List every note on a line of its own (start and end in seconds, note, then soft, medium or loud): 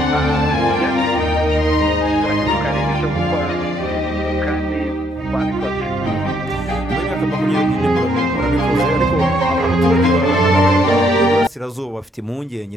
0.00 0.54 D2 medium
0.00 0.52 C4 medium
0.00 0.52 C4 soft
0.00 0.54 D4 soft
0.00 0.55 A4 medium
0.00 0.54 D5 medium
0.00 0.23 F#5 medium
0.23 0.34 G5 medium
0.31 0.53 A5 medium
0.52 1.18 G2 medium
0.52 1.18 C4 medium
0.52 1.17 F4 medium
0.52 1.18 F4 medium
0.52 1.17 A#4 medium
0.52 1.17 D5 medium
0.52 0.74 G#5 medium
0.74 0.96 G5 medium
0.96 1.17 A#5 medium
1.17 1.81 D#2 medium
1.17 1.81 A#3 soft
1.17 1.81 D#4 soft
1.17 1.82 D#4 soft
1.17 1.81 A#4 medium
1.17 2.47 D#5 medium
1.17 1.49 G5 medium
1.50 1.60 A#5 medium
1.60 1.81 C6 medium
1.82 2.46 G#1 soft
1.82 2.46 G#3 soft
1.82 2.46 D#4 soft
1.82 2.47 C5 soft
1.82 2.04 A#5 medium
2.04 2.25 G#5 medium
2.26 2.48 C6 medium
2.46 3.13 D2 soft
2.46 3.13 G3 soft
2.46 3.81 F4 soft
2.46 3.13 F4 soft
2.46 3.12 A#4 soft
2.46 3.12 D5 soft
2.46 2.55 A#5 medium
2.68 2.90 G#5 soft
2.92 3.00 G5 medium
3.13 3.81 F2 soft
3.13 3.82 F3 soft
3.13 3.82 D4 soft
3.13 3.82 G#4 soft
3.13 3.80 D5 soft
3.13 3.47 F5 soft
3.49 3.53 D#5 soft
3.60 3.82 D5 soft
3.81 4.98 D#2 soft
3.81 4.98 G3 soft
3.81 4.96 D#4 soft
3.81 4.95 G4 soft
3.81 4.82 G4 soft
3.81 4.97 C5 soft
3.81 4.52 D#5 soft
5.18 5.73 C2 soft
5.18 5.48 D#4 medium
5.39 5.46 D#5 soft
5.39 5.46 G5 soft
5.39 5.47 G5 soft
5.52 5.62 F4 soft
5.61 5.83 G4 medium
5.61 5.69 D#5 soft
5.61 5.68 G5 soft
5.61 5.69 G5 soft
5.83 6.37 G1 soft
5.83 6.44 C4 medium
5.83 6.05 F4 medium
6.05 6.27 D#4 medium
6.05 6.13 D#5 soft
6.05 6.12 G5 soft
6.05 6.13 G5 soft
6.26 6.47 G4 medium
6.26 6.34 D#5 soft
6.26 6.33 G5 soft
6.26 6.34 G5 soft
6.48 7.01 B1 soft
6.48 7.11 D4 soft
6.48 6.56 G4 medium
6.68 6.77 G#4 medium
6.68 6.76 F5 soft
6.68 6.75 G5 soft
6.68 6.76 G5 soft
6.90 7.11 G4 medium
6.90 6.97 F5 soft
6.90 6.97 G5 soft
7.11 7.65 C2 medium
7.11 7.43 D#4 medium
7.11 7.75 D#4 medium
7.32 7.40 D#5 soft
7.32 7.40 G5 soft
7.32 7.39 C6 soft
7.44 7.55 F4 medium
7.54 7.62 G4 medium
7.54 7.61 D#5 soft
7.54 7.61 G5 soft
7.54 7.62 C6 soft
7.74 8.27 F2 medium
7.74 8.36 C4 medium
7.74 8.06 G#4 medium
7.95 8.02 F5 soft
7.95 8.02 G#5 soft
7.95 8.03 C6 soft
8.07 8.17 A#4 medium
8.16 8.37 C5 medium
8.16 8.23 F5 soft
8.16 8.23 G#5 soft
8.16 8.23 C6 soft
8.36 8.89 C2 medium
8.36 8.98 D4 medium
8.36 8.58 A#4 medium
8.58 8.79 G#4 medium
8.58 8.65 F5 soft
8.58 8.64 G#5 soft
8.58 8.65 C6 soft
8.78 8.98 C5 medium
8.78 8.85 F5 medium
8.78 8.85 G#5 soft
8.78 8.86 C6 medium
8.99 9.52 E2 medium
8.99 9.62 C4 medium
8.99 9.07 C5 medium
9.19 9.41 C#5 medium
9.19 9.26 G5 medium
9.19 9.26 A#5 medium
9.19 9.28 C6 soft
9.40 9.63 C5 medium
9.40 9.47 G5 medium
9.40 9.48 A#5 medium
9.40 9.49 C6 soft
9.62 10.15 F2 medium
9.62 10.24 C4 medium
9.62 9.94 G#4 medium
9.82 9.89 F5 medium
9.82 9.90 G#5 soft
9.82 9.91 C6 soft
9.95 10.05 A#4 medium
10.03 10.25 C5 medium
10.03 10.10 F5 medium
10.03 10.10 G#5 medium
10.03 10.12 C6 medium
10.25 10.84 F#2 medium
10.25 10.86 D4 medium
10.25 10.56 A4 medium
10.25 11.47 D5 medium
10.25 10.83 A5 medium
10.25 10.84 C6 medium
10.56 10.67 A#4 medium
10.66 10.74 C5 loud
10.87 11.47 G2 medium
10.87 11.47 A#3 medium
10.87 10.95 A#4 medium
10.87 11.47 G5 medium
10.87 11.47 A#5 medium
11.08 11.29 G4 medium
11.30 11.47 A#4 medium